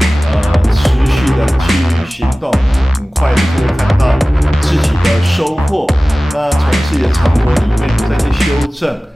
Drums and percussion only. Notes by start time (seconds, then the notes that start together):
0.01 snare, clap, closed hi-hat
0.22 closed hi-hat
0.33 kick
0.43 closed hi-hat
0.54 kick
0.64 closed hi-hat
0.85 kick, closed hi-hat
1.06 closed hi-hat
1.27 closed hi-hat
1.48 kick, open hi-hat
1.69 snare, clap, closed hi-hat
1.90 closed hi-hat
2.11 closed hi-hat
2.32 closed hi-hat
2.53 kick, closed hi-hat
2.74 closed hi-hat
2.95 closed hi-hat
3.16 open hi-hat
3.37 snare, clap, closed hi-hat
3.58 closed hi-hat
3.69 kick
3.79 closed hi-hat
3.90 kick
4.00 closed hi-hat
4.21 kick, closed hi-hat
4.42 closed hi-hat
4.63 closed hi-hat
4.84 kick, open hi-hat
5.05 snare, clap, closed hi-hat
5.26 closed hi-hat
5.47 closed hi-hat
5.68 closed hi-hat
5.89 kick, closed hi-hat
6.10 closed hi-hat
6.31 closed hi-hat
6.52 open hi-hat
6.73 snare, clap, closed hi-hat
6.94 closed hi-hat
7.05 kick
7.15 closed hi-hat
7.26 kick
7.35 closed hi-hat
7.56 kick, closed hi-hat
7.77 closed hi-hat
7.98 closed hi-hat
8.19 kick, open hi-hat
8.40 snare, clap, closed hi-hat
8.61 closed hi-hat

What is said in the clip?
呃，持续的去行动，你很快的就会看到自己的收获。那从自己的成果里面再去修正，